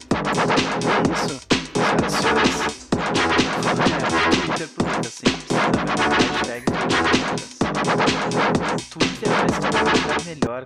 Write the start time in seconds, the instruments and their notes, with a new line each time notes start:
0.01 closed hi-hat
0.11 wobble bass G1, kick, closed hi-hat
0.25 closed hi-hat
0.35 wobble bass E1, open hi-hat
0.48 closed hi-hat
0.57 wobble bass E1, kick, snare, closed hi-hat
0.72 closed hi-hat
0.81 wobble bass E1, open hi-hat
1.05 wobble bass E1, kick, closed hi-hat
1.19 closed hi-hat
1.28 open hi-hat
1.42 closed hi-hat
1.51 kick, snare, closed hi-hat
1.65 closed hi-hat
1.75 wobble bass E1, open hi-hat
1.89 closed hi-hat
1.99 wobble bass G1, kick, closed hi-hat
2.12 closed hi-hat
2.22 wobble bass D2, open hi-hat
2.36 closed hi-hat
2.45 kick, snare, closed hi-hat
2.59 closed hi-hat
2.69 open hi-hat
2.92 wobble bass E1, kick, closed hi-hat
3.06 closed hi-hat
3.15 wobble bass E2, snare, open hi-hat
3.29 closed hi-hat
3.39 wobble bass E1, kick, snare, closed hi-hat
3.53 closed hi-hat
3.63 wobble bass E1, open hi-hat
3.76 wobble bass E1, closed hi-hat
3.85 kick, snare, closed hi-hat
4.00 closed hi-hat
4.09 wobble bass E2, open hi-hat
4.23 closed hi-hat
4.32 kick, snare, closed hi-hat
4.47 wobble bass E1, closed hi-hat
4.56 open hi-hat
4.80 wobble bass E1, kick, closed hi-hat
4.93 closed hi-hat
5.03 open hi-hat
5.17 closed hi-hat
5.26 kick, snare, closed hi-hat
5.40 closed hi-hat
5.50 wobble bass E1, open hi-hat
5.64 closed hi-hat
5.74 wobble bass G1, kick, closed hi-hat
5.87 closed hi-hat
5.97 wobble bass D2, open hi-hat
6.11 closed hi-hat
6.20 kick, snare, closed hi-hat
6.34 closed hi-hat
6.44 open hi-hat
6.67 wobble bass E1, kick, closed hi-hat
6.81 closed hi-hat
6.90 wobble bass E2, snare, open hi-hat
7.04 closed hi-hat
7.13 wobble bass E1, kick, snare, closed hi-hat
7.28 closed hi-hat
7.38 open hi-hat
7.51 closed hi-hat
7.61 wobble bass G1, kick, closed hi-hat
7.75 closed hi-hat
7.84 wobble bass E1, open hi-hat
7.98 closed hi-hat
8.07 wobble bass E1, kick, snare, closed hi-hat
8.22 closed hi-hat
8.31 wobble bass E1, open hi-hat
8.55 wobble bass E1, kick, closed hi-hat
8.69 closed hi-hat
8.78 open hi-hat
8.92 closed hi-hat
9.01 kick, snare, closed hi-hat
9.15 closed hi-hat
9.25 wobble bass E1, open hi-hat
9.39 closed hi-hat
9.48 wobble bass G1, kick, closed hi-hat
9.62 closed hi-hat
9.72 wobble bass D2, open hi-hat
9.86 closed hi-hat
9.95 kick, snare, closed hi-hat
10.09 closed hi-hat
10.19 open hi-hat
10.42 wobble bass E1, kick, closed hi-hat